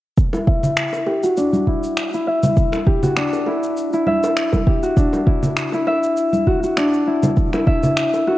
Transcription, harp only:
0.33 1.67 E4 medium
0.47 2.19 E5 medium
1.07 1.30 G4 medium
1.24 2.93 F#4 medium
1.37 3.16 D4 medium
1.67 2.13 E4 medium
2.14 3.47 E4 medium
2.27 3.99 E5 medium
2.87 3.09 G4 medium
3.03 4.73 F#4 medium
3.17 4.97 D4 medium
3.47 3.93 E4 medium
3.93 5.26 E4 medium
4.07 5.79 E5 medium
4.67 4.89 G4 medium
4.83 6.47 F#4 medium
4.97 6.77 D4 medium
5.26 5.73 E4 medium
5.74 7.07 E4 medium
5.87 7.59 E5 medium
6.47 6.63 F#4 medium
6.63 8.27 F#4 medium
6.77 8.38 D4 medium
7.07 7.53 E4 medium
7.54 8.38 E4 medium
7.67 8.38 E5 medium
8.27 8.38 F#4 medium

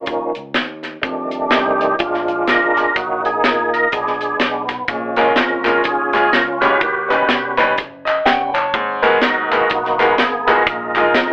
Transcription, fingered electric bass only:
0.07 0.31 D#2 medium
0.36 0.53 C#2 medium
0.56 0.96 D#2 medium
1.03 1.53 F2 loud
1.52 1.93 C2 medium
2.00 2.41 A#1 medium
2.48 2.89 G#1 medium
2.96 3.37 A#1 medium
3.44 3.85 A#2 medium
3.93 4.33 A#1 loud
4.40 4.81 B1 medium
4.88 5.29 A#1 loud
5.36 5.77 F2 medium
5.85 6.09 D#2 medium
6.12 6.29 C#2 medium
6.32 6.73 C#2 medium
6.81 7.22 D#2 loud
7.29 7.78 B1 medium
7.78 8.19 F#1 medium
8.25 8.74 F#1 medium
8.74 9.15 G#1 loud
9.22 9.63 D#2 medium
9.71 10.11 B1 loud
10.18 10.59 G#1 medium
10.67 11.16 A#1 loud
11.14 11.32 F2 medium

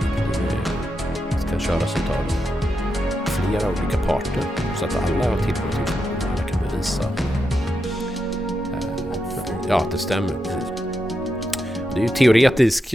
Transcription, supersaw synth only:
0.00 0.95 C#5 loud
2.62 2.96 G#4 loud
2.95 3.28 C#5 loud
3.27 3.61 A#4 loud
3.60 7.15 G#4 loud
7.84 8.14 A#4 loud
8.16 9.17 A#4 loud
9.14 9.48 F#4 loud
9.46 10.47 G#4 loud
10.44 11.12 F#4 loud
11.10 11.77 D#4 medium
11.75 12.58 C#4 medium

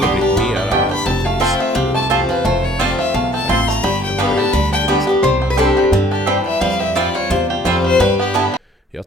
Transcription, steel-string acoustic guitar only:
0.00 0.34 G2 medium
0.00 0.20 D3 medium
0.00 0.21 G3 medium
0.00 0.21 B3 medium
0.00 0.20 G4 medium
0.21 0.37 B3 soft
0.21 0.36 G4 medium
0.37 0.70 A2 loud
0.71 1.04 G2 medium
1.06 1.72 F2 medium
1.40 1.73 F3 medium
1.40 1.74 A3 medium
1.40 1.74 C4 medium
1.40 1.74 F4 medium
1.75 2.41 C3 loud
2.10 2.28 F3 medium
2.10 2.28 A3 medium
2.10 2.29 C4 medium
2.10 2.28 F4 medium
2.29 2.45 C4 medium
2.29 2.44 F4 medium
2.45 3.11 F2 medium
2.79 3.13 F3 medium
2.79 3.13 A3 medium
2.79 3.13 C4 medium
2.79 3.13 F4 loud
3.14 3.47 E2 loud
3.49 3.82 F2 medium
3.83 4.50 G2 loud
4.18 4.52 D3 medium
4.18 4.52 G3 medium
4.18 4.52 B3 medium
4.18 4.52 G4 medium
4.53 4.87 D3 medium
4.88 5.06 D3 medium
4.88 5.06 G3 medium
4.88 5.07 B3 medium
4.88 5.06 G4 medium
5.07 5.23 B3 medium
5.07 5.22 G4 medium
5.24 5.89 C3 medium
5.58 5.90 G3 medium
5.58 5.91 C4 medium
5.58 5.91 D4 medium
5.58 5.91 G4 medium
5.93 6.26 D3 loud
6.27 6.60 E3 medium
6.61 6.94 F3 loud
6.95 7.14 F3 medium
6.95 7.14 G3 medium
6.95 7.15 C4 medium
6.95 7.13 F4 loud
7.14 7.30 C4 soft
7.14 7.30 F4 medium
7.30 7.97 C3 loud
7.65 7.98 F3 medium
7.65 7.99 G3 medium
7.65 7.99 C4 medium
7.65 7.99 F4 medium
8.00 8.57 G2 medium
8.34 8.57 D3 medium
8.34 8.57 G3 medium
8.34 8.57 B3 medium
8.34 8.57 G4 medium

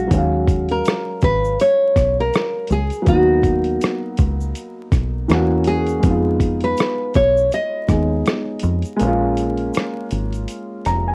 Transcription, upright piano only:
0.00 0.07 F#3 medium
0.00 0.10 G#3 medium
0.00 0.12 D4 medium
0.00 0.12 F5 medium
0.07 3.01 F#3 medium
0.07 3.03 G#3 medium
0.13 3.04 C#4 medium
0.13 3.06 F5 medium
3.02 5.23 F#3 medium
3.02 5.25 A#3 medium
3.08 5.26 B3 medium
3.08 5.28 D#4 medium
5.28 6.03 E3 medium
5.28 6.03 A#3 medium
5.28 6.04 C#4 medium
5.33 6.05 F#4 medium
5.99 7.83 G#3 medium
5.99 7.84 B3 medium
6.06 7.86 D#4 medium
6.06 7.88 F4 medium
7.88 8.95 G#3 medium
7.88 9.00 B3 soft
7.88 9.01 D#4 soft
7.92 9.02 G#4 medium
8.97 11.14 G#3 medium
8.97 11.14 A#3 medium
9.03 11.14 C#4 medium
9.03 11.14 F4 medium
10.86 11.05 A#5 medium
11.08 11.14 G#5 medium

